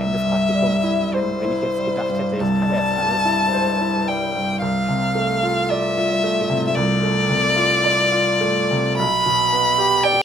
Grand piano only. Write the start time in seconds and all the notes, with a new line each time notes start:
Already playing: C2
0.24 G2
0.54 G3
0.83 E4
1.14 C5
1.45 E4
1.78 G3
2.09 G2
2.41 C2
2.70 G3
2.98 G2
3.25 E4
3.53 C5
3.81 E4
4.08 G3
4.35 G2
4.62 C2
4.88 C3
5.15 A3
5.43 F4
5.70 D5
5.97 F4
6.24 A3
6.49 C3
6.77 C2
7.03 A3
7.30 C3
7.56 F4
7.84 D5
8.12 F4
8.41 A3
8.71 C3
8.99 B1
9.26 B2
9.52 B3
9.78 G4
10.04 D5